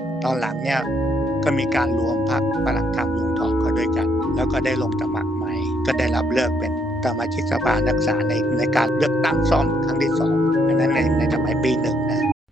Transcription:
0, 0, Header, 1, 2, 480
1, 0, Start_track
1, 0, Tempo, 848656
1, 477, Time_signature, 4, 2, 24, 8
1, 3355, Tempo, 840336
1, 7005, End_track
2, 0, Start_track
2, 0, Title_t, "Pipe organ"
2, 0, Program_c, 0, 19
2, 0, Note_on_c, 0, 52, 65
2, 0, Note_on_c, 0, 61, 41
2, 0, Note_on_c, 0, 75, 109
2, 201, Note_off_c, 0, 52, 0
2, 237, Note_on_c, 0, 51, 56
2, 442, Note_off_c, 0, 51, 0
2, 453, Note_off_c, 0, 61, 0
2, 454, Note_off_c, 0, 75, 0
2, 476, Note_on_c, 0, 64, 37
2, 477, Note_on_c, 0, 37, 53
2, 478, Note_on_c, 0, 49, 59
2, 479, Note_on_c, 0, 73, 73
2, 480, Note_on_c, 0, 61, 40
2, 684, Note_off_c, 0, 37, 0
2, 684, Note_off_c, 0, 49, 0
2, 729, Note_on_c, 0, 44, 62
2, 930, Note_off_c, 0, 44, 0
2, 966, Note_on_c, 0, 40, 62
2, 1168, Note_off_c, 0, 40, 0
2, 1201, Note_on_c, 0, 44, 62
2, 1404, Note_off_c, 0, 44, 0
2, 1417, Note_off_c, 0, 64, 0
2, 1418, Note_off_c, 0, 61, 0
2, 1418, Note_off_c, 0, 73, 0
2, 1442, Note_on_c, 0, 71, 95
2, 1443, Note_on_c, 0, 45, 66
2, 1443, Note_on_c, 0, 64, 47
2, 1444, Note_on_c, 0, 33, 65
2, 1444, Note_on_c, 0, 61, 46
2, 1643, Note_off_c, 0, 45, 0
2, 1644, Note_off_c, 0, 33, 0
2, 1679, Note_on_c, 0, 40, 47
2, 1880, Note_off_c, 0, 40, 0
2, 1901, Note_off_c, 0, 71, 0
2, 1918, Note_on_c, 0, 37, 54
2, 1919, Note_on_c, 0, 69, 84
2, 2120, Note_off_c, 0, 37, 0
2, 2160, Note_on_c, 0, 40, 57
2, 2359, Note_off_c, 0, 40, 0
2, 2370, Note_off_c, 0, 64, 0
2, 2371, Note_off_c, 0, 61, 0
2, 2379, Note_off_c, 0, 69, 0
2, 2398, Note_on_c, 0, 63, 36
2, 2398, Note_on_c, 0, 66, 83
2, 2401, Note_on_c, 0, 30, 56
2, 2401, Note_on_c, 0, 42, 54
2, 2596, Note_off_c, 0, 30, 0
2, 2596, Note_off_c, 0, 42, 0
2, 2629, Note_on_c, 0, 44, 64
2, 2828, Note_off_c, 0, 44, 0
2, 2860, Note_on_c, 0, 42, 58
2, 3069, Note_off_c, 0, 42, 0
2, 3107, Note_on_c, 0, 40, 60
2, 3318, Note_off_c, 0, 40, 0
2, 3336, Note_off_c, 0, 66, 0
2, 3350, Note_on_c, 0, 39, 61
2, 3355, Note_on_c, 0, 75, 101
2, 3559, Note_off_c, 0, 39, 0
2, 3602, Note_on_c, 0, 40, 60
2, 3802, Note_off_c, 0, 40, 0
2, 3846, Note_on_c, 0, 44, 55
2, 4043, Note_off_c, 0, 44, 0
2, 4080, Note_on_c, 0, 42, 66
2, 4279, Note_off_c, 0, 42, 0
2, 4287, Note_off_c, 0, 75, 0
2, 4291, Note_off_c, 0, 63, 0
2, 4314, Note_on_c, 0, 32, 61
2, 4315, Note_on_c, 0, 72, 88
2, 4316, Note_on_c, 0, 63, 47
2, 4317, Note_on_c, 0, 44, 62
2, 4318, Note_on_c, 0, 66, 42
2, 4514, Note_off_c, 0, 32, 0
2, 4516, Note_off_c, 0, 44, 0
2, 4560, Note_on_c, 0, 45, 76
2, 4757, Note_off_c, 0, 45, 0
2, 4795, Note_on_c, 0, 49, 66
2, 4996, Note_off_c, 0, 49, 0
2, 5036, Note_on_c, 0, 48, 67
2, 5238, Note_off_c, 0, 48, 0
2, 5248, Note_off_c, 0, 72, 0
2, 5249, Note_off_c, 0, 63, 0
2, 5249, Note_off_c, 0, 66, 0
2, 5275, Note_on_c, 0, 33, 73
2, 5275, Note_on_c, 0, 61, 51
2, 5276, Note_on_c, 0, 64, 49
2, 5277, Note_on_c, 0, 71, 108
2, 5278, Note_on_c, 0, 45, 75
2, 5477, Note_off_c, 0, 33, 0
2, 5479, Note_off_c, 0, 45, 0
2, 5516, Note_on_c, 0, 49, 56
2, 5717, Note_off_c, 0, 49, 0
2, 5739, Note_off_c, 0, 71, 0
2, 5751, Note_on_c, 0, 69, 91
2, 5755, Note_on_c, 0, 52, 72
2, 5952, Note_off_c, 0, 69, 0
2, 5954, Note_off_c, 0, 52, 0
2, 5989, Note_on_c, 0, 49, 62
2, 5989, Note_on_c, 0, 73, 100
2, 6187, Note_off_c, 0, 49, 0
2, 6187, Note_off_c, 0, 73, 0
2, 6202, Note_off_c, 0, 61, 0
2, 6202, Note_off_c, 0, 64, 0
2, 6224, Note_on_c, 0, 75, 92
2, 6225, Note_on_c, 0, 39, 62
2, 6225, Note_on_c, 0, 61, 46
2, 6226, Note_on_c, 0, 51, 62
2, 6226, Note_on_c, 0, 63, 43
2, 6425, Note_off_c, 0, 39, 0
2, 6425, Note_off_c, 0, 51, 0
2, 6461, Note_on_c, 0, 48, 72
2, 6668, Note_off_c, 0, 48, 0
2, 6709, Note_on_c, 0, 46, 75
2, 6918, Note_off_c, 0, 46, 0
2, 6931, Note_off_c, 0, 75, 0
2, 6952, Note_on_c, 0, 80, 117
2, 6955, Note_on_c, 0, 43, 71
2, 7005, Note_off_c, 0, 43, 0
2, 7005, Note_off_c, 0, 61, 0
2, 7005, Note_off_c, 0, 63, 0
2, 7005, Note_off_c, 0, 80, 0
2, 7005, End_track
0, 0, End_of_file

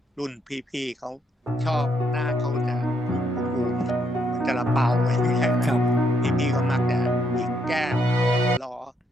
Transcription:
0, 0, Header, 1, 6, 480
1, 0, Start_track
1, 0, Key_signature, 5, "major"
1, 0, Tempo, 809717
1, 870, Time_signature, 4, 2, 24, 8
1, 2300, Tempo, 785340
1, 3740, Tempo, 829876
1, 5091, End_track
2, 0, Start_track
2, 0, Title_t, "Violin section"
2, 0, Program_c, 0, 48
2, 4703, Note_on_c, 0, 71, 38
2, 4704, Note_on_c, 0, 78, 40
2, 5091, Note_off_c, 0, 71, 0
2, 5091, Note_off_c, 0, 78, 0
2, 5091, End_track
3, 0, Start_track
3, 0, Title_t, "Harp"
3, 0, Program_c, 1, 46
3, 872, Note_on_c, 1, 47, 36
3, 1028, Note_on_c, 1, 59, 29
3, 1186, Note_on_c, 1, 66, 28
3, 1346, Note_on_c, 1, 71, 34
3, 1496, Note_off_c, 1, 66, 0
3, 1503, Note_on_c, 1, 66, 31
3, 1821, Note_on_c, 1, 54, 34
3, 2125, Note_off_c, 1, 66, 0
3, 2132, Note_on_c, 1, 66, 32
3, 2285, Note_off_c, 1, 71, 0
3, 2292, Note_on_c, 1, 71, 39
3, 2455, Note_off_c, 1, 66, 0
3, 2462, Note_on_c, 1, 66, 39
3, 2772, Note_off_c, 1, 47, 0
3, 2779, Note_on_c, 1, 47, 51
3, 2931, Note_off_c, 1, 54, 0
3, 2938, Note_on_c, 1, 54, 41
3, 3084, Note_off_c, 1, 66, 0
3, 3092, Note_on_c, 1, 66, 40
3, 3246, Note_off_c, 1, 71, 0
3, 3254, Note_on_c, 1, 71, 43
3, 3373, Note_off_c, 1, 59, 0
3, 3407, Note_off_c, 1, 66, 0
3, 3414, Note_on_c, 1, 66, 40
3, 3735, Note_off_c, 1, 54, 0
3, 3743, Note_on_c, 1, 54, 43
3, 4047, Note_off_c, 1, 66, 0
3, 4054, Note_on_c, 1, 66, 35
3, 4202, Note_off_c, 1, 71, 0
3, 4209, Note_on_c, 1, 71, 38
3, 4370, Note_off_c, 1, 66, 0
3, 4377, Note_on_c, 1, 66, 32
3, 4699, Note_off_c, 1, 47, 0
3, 4706, Note_on_c, 1, 47, 37
3, 4857, Note_off_c, 1, 54, 0
3, 4864, Note_on_c, 1, 54, 29
3, 5091, Note_off_c, 1, 47, 0
3, 5091, Note_off_c, 1, 54, 0
3, 5091, Note_off_c, 1, 66, 0
3, 5091, Note_off_c, 1, 71, 0
3, 5091, End_track
4, 0, Start_track
4, 0, Title_t, "Viola section"
4, 0, Program_c, 2, 48
4, 4700, Note_on_c, 2, 75, 37
4, 4701, Note_on_c, 2, 54, 37
4, 5091, Note_off_c, 2, 54, 0
4, 5091, Note_off_c, 2, 75, 0
4, 5091, End_track
5, 0, Start_track
5, 0, Title_t, "Grand piano"
5, 0, Program_c, 3, 0
5, 866, Note_on_c, 3, 35, 36
5, 979, Control_c, 3, 64, 127
5, 1026, Note_on_c, 3, 59, 30
5, 1184, Note_on_c, 3, 66, 27
5, 1284, Note_off_c, 3, 59, 0
5, 1353, Note_on_c, 3, 75, 29
5, 1441, Note_off_c, 3, 66, 0
5, 1515, Note_on_c, 3, 66, 29
5, 1605, Note_off_c, 3, 75, 0
5, 1674, Note_on_c, 3, 63, 30
5, 1766, Note_off_c, 3, 66, 0
5, 1801, Note_off_c, 3, 35, 0
5, 1832, Note_on_c, 3, 42, 33
5, 1926, Note_off_c, 3, 63, 0
5, 1997, Note_on_c, 3, 59, 29
5, 2084, Note_off_c, 3, 42, 0
5, 2158, Note_on_c, 3, 66, 35
5, 2244, Note_off_c, 3, 59, 0
5, 2306, Note_on_c, 3, 75, 37
5, 2405, Note_off_c, 3, 66, 0
5, 2463, Note_on_c, 3, 66, 38
5, 2560, Note_off_c, 3, 75, 0
5, 2619, Note_on_c, 3, 63, 39
5, 2717, Note_off_c, 3, 66, 0
5, 2777, Note_on_c, 3, 35, 45
5, 2791, Control_c, 3, 64, 0
5, 2874, Note_off_c, 3, 63, 0
5, 2874, Control_c, 3, 64, 127
5, 2938, Note_on_c, 3, 59, 40
5, 3095, Note_on_c, 3, 66, 41
5, 3192, Note_off_c, 3, 59, 0
5, 3251, Note_on_c, 3, 75, 46
5, 3352, Note_off_c, 3, 66, 0
5, 3415, Note_on_c, 3, 66, 41
5, 3511, Note_off_c, 3, 75, 0
5, 3577, Note_on_c, 3, 63, 40
5, 3676, Note_off_c, 3, 66, 0
5, 3716, Note_off_c, 3, 35, 0
5, 3745, Note_on_c, 3, 42, 42
5, 3834, Note_off_c, 3, 63, 0
5, 3907, Note_on_c, 3, 59, 33
5, 3993, Note_off_c, 3, 42, 0
5, 4058, Note_on_c, 3, 66, 35
5, 4154, Note_off_c, 3, 59, 0
5, 4216, Note_on_c, 3, 75, 37
5, 4312, Note_off_c, 3, 66, 0
5, 4380, Note_on_c, 3, 66, 33
5, 4477, Note_off_c, 3, 75, 0
5, 4550, Note_on_c, 3, 63, 30
5, 4643, Note_off_c, 3, 66, 0
5, 4709, Note_off_c, 3, 63, 0
5, 4710, Note_on_c, 3, 35, 38
5, 4716, Control_c, 3, 64, 0
5, 4830, Control_c, 3, 64, 127
5, 5091, Note_off_c, 3, 35, 0
5, 5091, End_track
6, 0, Start_track
6, 0, Title_t, "Cello section"
6, 0, Program_c, 4, 48
6, 868, Note_on_c, 4, 47, 40
6, 2754, Note_off_c, 4, 47, 0
6, 2772, Note_on_c, 4, 47, 54
6, 4558, Note_off_c, 4, 47, 0
6, 4703, Note_on_c, 4, 71, 44
6, 5091, Note_off_c, 4, 71, 0
6, 5091, End_track
0, 0, End_of_file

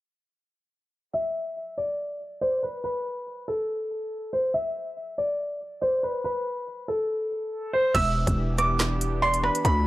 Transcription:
0, 0, Header, 1, 6, 480
1, 0, Start_track
1, 0, Key_signature, 1, "minor"
1, 0, Tempo, 425532
1, 1284, Time_signature, 4, 2, 24, 8
1, 11130, End_track
2, 0, Start_track
2, 0, Title_t, "Synth pluck"
2, 0, Program_c, 0, 84
2, 1279, Note_on_c, 0, 76, 90
2, 1733, Note_off_c, 0, 76, 0
2, 2725, Note_on_c, 0, 74, 83
2, 2952, Note_off_c, 0, 74, 0
2, 2964, Note_on_c, 0, 71, 82
2, 3192, Note_off_c, 0, 71, 0
2, 5123, Note_on_c, 0, 76, 97
2, 5574, Note_off_c, 0, 76, 0
2, 6559, Note_on_c, 0, 74, 92
2, 6789, Note_off_c, 0, 74, 0
2, 6804, Note_on_c, 0, 72, 88
2, 7032, Note_off_c, 0, 72, 0
2, 8959, Note_on_c, 0, 76, 95
2, 9413, Note_off_c, 0, 76, 0
2, 10405, Note_on_c, 0, 74, 85
2, 10632, Note_off_c, 0, 74, 0
2, 10645, Note_on_c, 0, 71, 85
2, 10872, Note_off_c, 0, 71, 0
2, 11130, End_track
3, 0, Start_track
3, 0, Title_t, "Grand piano"
3, 0, Program_c, 1, 0
3, 1285, Note_on_c, 1, 76, 104
3, 1961, Note_off_c, 1, 76, 0
3, 2003, Note_on_c, 1, 74, 77
3, 2680, Note_off_c, 1, 74, 0
3, 2723, Note_on_c, 1, 72, 92
3, 2931, Note_off_c, 1, 72, 0
3, 2963, Note_on_c, 1, 71, 77
3, 3171, Note_off_c, 1, 71, 0
3, 3202, Note_on_c, 1, 71, 101
3, 3880, Note_off_c, 1, 71, 0
3, 3925, Note_on_c, 1, 69, 76
3, 4839, Note_off_c, 1, 69, 0
3, 4884, Note_on_c, 1, 72, 75
3, 5092, Note_off_c, 1, 72, 0
3, 5122, Note_on_c, 1, 76, 104
3, 5800, Note_off_c, 1, 76, 0
3, 5844, Note_on_c, 1, 74, 76
3, 6520, Note_off_c, 1, 74, 0
3, 6564, Note_on_c, 1, 72, 96
3, 6771, Note_off_c, 1, 72, 0
3, 6804, Note_on_c, 1, 71, 85
3, 7012, Note_off_c, 1, 71, 0
3, 7043, Note_on_c, 1, 71, 112
3, 7720, Note_off_c, 1, 71, 0
3, 7764, Note_on_c, 1, 69, 80
3, 8678, Note_off_c, 1, 69, 0
3, 8724, Note_on_c, 1, 72, 79
3, 8932, Note_off_c, 1, 72, 0
3, 8964, Note_on_c, 1, 88, 109
3, 9641, Note_off_c, 1, 88, 0
3, 9683, Note_on_c, 1, 86, 86
3, 10360, Note_off_c, 1, 86, 0
3, 10403, Note_on_c, 1, 84, 102
3, 10611, Note_off_c, 1, 84, 0
3, 10643, Note_on_c, 1, 83, 83
3, 10851, Note_off_c, 1, 83, 0
3, 10882, Note_on_c, 1, 83, 111
3, 11130, Note_off_c, 1, 83, 0
3, 11130, End_track
4, 0, Start_track
4, 0, Title_t, "Analog synth pad"
4, 0, Program_c, 2, 89
4, 8962, Note_on_c, 2, 62, 78
4, 8962, Note_on_c, 2, 67, 90
4, 8963, Note_on_c, 2, 52, 85
4, 8963, Note_on_c, 2, 59, 76
4, 10864, Note_off_c, 2, 52, 0
4, 10864, Note_off_c, 2, 59, 0
4, 10864, Note_off_c, 2, 67, 0
4, 10883, Note_on_c, 2, 50, 88
4, 10883, Note_on_c, 2, 65, 76
4, 10883, Note_on_c, 2, 69, 96
4, 11130, Note_off_c, 2, 50, 0
4, 11130, Note_off_c, 2, 62, 0
4, 11130, Note_off_c, 2, 65, 0
4, 11130, Note_off_c, 2, 69, 0
4, 11130, End_track
5, 0, Start_track
5, 0, Title_t, "808-style bass"
5, 0, Program_c, 3, 38
5, 8963, Note_on_c, 3, 28, 109
5, 9316, Note_off_c, 3, 28, 0
5, 9330, Note_on_c, 3, 28, 105
5, 10725, Note_off_c, 3, 28, 0
5, 10883, Note_on_c, 3, 38, 110
5, 11130, Note_off_c, 3, 38, 0
5, 11130, End_track
6, 0, Start_track
6, 0, Title_t, "Drums"
6, 8963, Note_on_c, 9, 36, 114
6, 8963, Note_on_c, 9, 49, 100
6, 8964, Note_on_c, 9, 42, 89
6, 9076, Note_off_c, 9, 36, 0
6, 9076, Note_off_c, 9, 42, 0
6, 9076, Note_off_c, 9, 49, 0
6, 9330, Note_on_c, 9, 36, 97
6, 9332, Note_on_c, 9, 42, 83
6, 9443, Note_off_c, 9, 36, 0
6, 9445, Note_off_c, 9, 42, 0
6, 9683, Note_on_c, 9, 42, 83
6, 9684, Note_on_c, 9, 37, 97
6, 9795, Note_off_c, 9, 42, 0
6, 9797, Note_off_c, 9, 37, 0
6, 9923, Note_on_c, 9, 42, 89
6, 9924, Note_on_c, 9, 38, 116
6, 9929, Note_on_c, 9, 39, 92
6, 10036, Note_off_c, 9, 38, 0
6, 10036, Note_off_c, 9, 42, 0
6, 10042, Note_off_c, 9, 39, 0
6, 10165, Note_on_c, 9, 42, 90
6, 10278, Note_off_c, 9, 42, 0
6, 10532, Note_on_c, 9, 42, 67
6, 10643, Note_on_c, 9, 37, 97
6, 10645, Note_off_c, 9, 42, 0
6, 10756, Note_off_c, 9, 37, 0
6, 10772, Note_on_c, 9, 42, 84
6, 10883, Note_on_c, 9, 36, 113
6, 10884, Note_off_c, 9, 42, 0
6, 10884, Note_on_c, 9, 42, 88
6, 10996, Note_off_c, 9, 36, 0
6, 10996, Note_off_c, 9, 42, 0
6, 11130, End_track
0, 0, End_of_file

